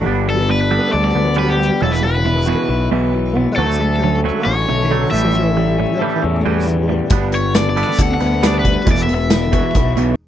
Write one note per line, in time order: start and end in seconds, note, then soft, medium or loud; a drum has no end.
0.05 0.78 G1 medium
0.05 1.15 G3 medium
0.05 0.26 G3 medium
0.05 0.27 B3 medium
0.05 0.27 D4 medium
0.27 0.47 G3 medium
0.27 1.14 B3 medium
0.27 0.48 B3 medium
0.27 0.51 A4 medium
0.48 0.69 G3 medium
0.48 0.69 B3 medium
0.48 0.92 D4 medium
0.48 0.60 B4 medium
0.61 0.92 B4 medium
0.71 0.91 G3 medium
0.71 0.92 B3 medium
0.71 0.92 D4 medium
0.71 1.82 A4 medium
0.93 1.12 D2 medium
0.93 1.13 G3 medium
0.93 1.14 B3 medium
0.93 1.82 D4 medium
0.93 1.03 D5 medium
1.04 1.35 D5 medium
1.15 1.69 D2 medium
1.15 1.35 G3 medium
1.15 1.59 B3 medium
1.15 1.36 B3 medium
1.36 1.58 G3 medium
1.36 1.82 G3 medium
1.36 1.58 B3 medium
1.36 1.58 D4 medium
1.36 1.49 B4 medium
1.50 1.80 G4 medium
1.59 1.79 G3 medium
1.59 1.80 B3 medium
1.59 1.82 B3 medium
1.82 2.54 E1 medium
1.82 2.02 E2 medium
1.82 2.92 E2 medium
1.82 2.03 B2 medium
1.82 2.03 E3 medium
1.82 1.94 A4 medium
1.92 2.03 B4 medium
2.03 2.24 E2 medium
2.03 2.24 B2 medium
2.03 2.91 B3 medium
2.03 2.88 B4 medium
2.25 2.46 E2 medium
2.25 2.46 B2 medium
2.25 2.67 E4 medium
2.46 2.68 E2 medium
2.46 2.69 B2 loud
2.46 2.69 E3 loud
2.46 3.57 F#4 medium
2.68 2.87 B1 medium
2.68 2.90 E2 medium
2.68 2.90 B2 medium
2.68 3.57 E4 medium
2.91 3.45 B1 medium
2.91 3.13 E2 medium
2.91 3.13 B2 medium
2.91 3.13 E3 loud
2.91 3.34 B3 medium
3.14 3.34 B2 medium
3.14 3.58 E3 medium
3.36 3.56 E2 medium
3.36 3.56 B2 medium
3.36 3.58 B3 medium
3.56 4.30 D2 medium
3.56 4.68 D3 medium
3.56 3.79 D3 medium
3.56 3.79 F#3 medium
3.56 3.79 A3 medium
3.56 4.19 A4 medium
3.80 4.00 D3 medium
3.80 4.01 F#3 medium
3.80 4.68 A3 medium
4.03 4.23 D3 medium
4.03 4.23 F#3 medium
4.03 4.46 C#4 medium
4.24 4.45 D3 medium
4.24 4.45 F#3 medium
4.24 4.46 A3 loud
4.24 5.13 F#4 medium
4.45 4.64 A1 medium
4.45 4.67 D3 medium
4.45 4.67 F#3 medium
4.45 5.13 C#4 medium
4.45 5.10 C#5 medium
4.69 5.04 B1 medium
4.69 4.88 D3 medium
4.69 4.89 F#3 medium
4.69 5.57 A3 medium
4.91 5.11 D3 medium
4.91 5.13 F#3 medium
4.91 5.12 F#3 medium
4.91 5.12 A3 medium
5.11 5.84 A1 medium
5.11 5.33 A2 medium
5.11 5.34 A2 medium
5.11 5.34 E3 medium
5.11 5.34 G3 medium
5.11 6.40 E5 medium
5.35 6.45 A2 medium
5.35 5.55 A2 medium
5.35 5.55 E3 medium
5.57 5.77 A2 medium
5.57 5.77 E3 medium
5.57 6.42 G3 medium
5.78 5.99 A2 medium
5.78 5.99 E3 medium
5.78 6.21 C#4 medium
5.99 6.22 A2 medium
5.99 6.22 E3 loud
5.99 6.22 G3 loud
5.99 7.10 A4 medium
6.22 6.42 E2 medium
6.22 6.43 A2 medium
6.22 6.43 E3 medium
6.22 7.11 C#4 medium
6.43 7.00 E2 medium
6.43 6.66 A2 medium
6.43 6.66 E3 medium
6.43 6.87 G3 medium
6.43 6.66 G3 medium
6.66 6.87 A2 medium
6.66 7.10 E3 medium
6.66 6.87 E3 medium
6.88 7.09 A2 medium
6.88 7.09 E3 medium
6.88 7.09 G3 medium
7.10 7.83 G1 medium
7.10 8.21 G3 medium
7.10 7.32 G3 medium
7.10 7.32 B3 medium
7.10 7.32 D4 medium
7.10 kick loud
7.10 closed hi-hat medium
7.32 7.53 G3 medium
7.32 8.20 B3 medium
7.32 7.53 B3 medium
7.32 7.56 C#5 medium
7.32 closed hi-hat medium
7.55 7.75 G3 medium
7.55 7.75 B3 medium
7.55 7.98 D4 medium
7.55 7.66 D5 medium
7.55 snare loud
7.55 closed hi-hat medium
7.55 tambourine loud
7.70 8.02 D5 medium
7.76 7.98 G3 medium
7.76 7.98 B3 medium
7.76 7.98 D4 loud
7.76 8.87 A4 medium
7.76 closed hi-hat medium
7.99 8.17 D2 medium
7.99 8.19 G3 medium
7.99 8.19 B3 medium
7.99 8.87 D4 medium
7.99 8.12 F#5 medium
7.99 kick medium
7.99 closed hi-hat medium
8.14 8.46 F#5 medium
8.20 8.75 D2 medium
8.20 8.41 G3 medium
8.20 8.41 B3 medium
8.20 8.63 B3 medium
8.20 closed hi-hat medium
8.42 8.87 G3 medium
8.42 8.63 G3 medium
8.42 8.63 B3 medium
8.42 8.64 D4 medium
8.42 snare loud
8.42 closed hi-hat medium
8.42 tambourine loud
8.47 8.56 D5 medium
8.59 8.88 B4 medium
8.64 8.85 G3 medium
8.64 8.85 B3 medium
8.64 8.87 B3 medium
8.64 kick medium
8.64 closed hi-hat medium
8.86 9.59 E1 medium
8.86 9.07 E2 medium
8.86 9.97 E2 medium
8.86 9.07 B2 medium
8.86 9.08 E3 medium
8.86 kick loud
8.86 closed hi-hat medium
8.92 9.00 D5 medium
9.03 9.12 E5 medium
9.08 9.29 E2 medium
9.08 9.29 B2 medium
9.08 9.97 B3 medium
9.08 closed hi-hat medium
9.14 9.96 E5 medium
9.30 9.51 E2 medium
9.30 9.51 B2 medium
9.30 9.73 E4 medium
9.30 snare loud
9.30 closed hi-hat medium
9.30 tambourine loud
9.52 9.73 E2 loud
9.52 9.74 B2 loud
9.52 9.74 E3 loud
9.52 10.16 F#4 medium
9.52 kick medium
9.52 closed hi-hat medium
9.74 9.93 B1 medium
9.74 9.95 E2 medium
9.74 9.95 B2 medium
9.74 10.16 E4 medium
9.74 kick medium
9.74 closed hi-hat medium
9.97 10.16 B1 medium
9.97 10.16 E2 medium
9.97 10.16 B2 medium
9.97 10.16 E3 medium
9.97 10.16 B3 medium
9.97 closed hi-hat medium